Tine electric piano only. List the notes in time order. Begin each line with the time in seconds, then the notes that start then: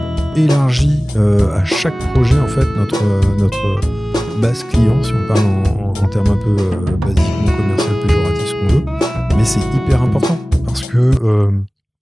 Already playing: B2 G#3 E4 D#5
2.30 C3 E3 A3 E4
4.72 B2 F#3 A3 E4
7.16 B2 F#3 G#3 E4
9.29 C3 F#3 G#3 E4